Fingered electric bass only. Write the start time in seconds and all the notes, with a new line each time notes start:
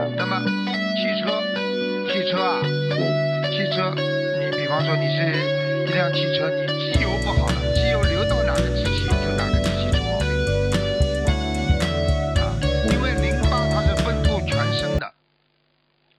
6.95 B1
7.37 D2
7.49 C#2
7.76 B1
8.03 F#1
8.30 B1
8.57 B1
8.84 F#1
9.11 G1
9.53 A1
9.65 F#1
9.92 A1
10.19 D2
10.46 G1
11.00 C#2
11.27 D2
11.69 F#2
11.81 E2
12.08 D2
12.35 A1
12.63 C#2
12.89 C#2
13.16 C#2
13.43 D2
13.85 E2
13.98 C#2
14.24 E2
14.52 A2
14.79 muted fingered electric bass stroke
14.94 D2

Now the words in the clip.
了。那么汽车，汽车啊，嗯。汽车，你比方说你是一辆汽车，你机油不好了，机油流到哪个机器就哪个机器出毛病，啊，嗯。因为淋巴它是分布全身的，